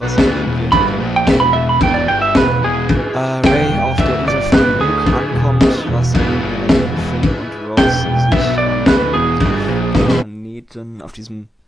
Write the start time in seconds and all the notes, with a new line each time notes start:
Already playing: B1 B2 F#3 B3 B4
0.17 D2 D3 A3 D4 E4 G#4 B4, kick, snare, crash
0.43 E1 E2 B2 E3
0.72 G1 G2 D3 G3 B5, kick, crash
0.78 E4 G#4 B4
0.97 A#1 A#2 F3 A#3
1.16 G5
1.25 E1 E2 B2 E3, kick, snare, crash
1.29 E4 G#4 B4
1.40 B5
1.53 E5
1.69 B5
1.79 E1 E2 B2 E3 E4 G#4, kick, crash
1.83 B4 G5
1.94 D5
2.07 G1 G2 D3 G3 G5
2.22 E5
2.35 E1 E2 B2 E4 B4, kick, snare, crash
2.39 G#4
2.62 E1 E2 B2 E3 G#4
2.89 E4 G#4 B4, muted picked electric bass stroke, muted distorted electric guitar stroke, kick, crash
3.43 E1 E2 B2 E4 G#4 B4 G5, kick, snare, crash
3.71 E1 E2 B2
3.98 D2 D3 A3 D4 E4 G#4 B4 E5, kick, crash
4.24 G1 G2 D3 G3 D4 G4 D5
4.52 B4, kick, snare, crash
4.78 D2 D3 A3 D4 G#4
4.83 E4 G#4 B4
5.06 muted distorted electric guitar stroke, muted picked electric bass stroke, kick, crash
5.31 E1 E2 B2
5.60 E4 G#4 B4, muted distorted electric guitar stroke, muted picked electric bass stroke, kick, snare, crash
5.87 E1 E2 B2
6.12 E1 E2 B2 E3, kick, crash
6.17 E4 G#4 B4
6.40 G1 G2 D3 G3
6.68 E1 E2 B2 E4 G#4, kick, snare, crash
6.72 B4
6.94 E1 E2 B2 E3
7.22 E4 G#4 B4, muted distorted electric guitar stroke, muted picked electric bass stroke, kick, crash
7.76 E1 E2 B2 E4 G#4 B4 G5, kick, snare, crash
8.04 E1 E2 B2
8.31 B1 B2 F#3 B3 F#4 B4 E5, kick, crash
8.58 D5
8.86 D2 D3 A3 D4 E4 G#4 B4, kick, snare, crash
8.90 B4
9.14 E1 E2 B2 E3 G#4
9.39 G1 G2 D3 G3, kick, crash
9.43 E4 G#4 B4
9.67 A#1 A#2 F3 A#3
9.95 E1 E2 B2 E3 E4 G#4 B4, kick, snare
10.08 snare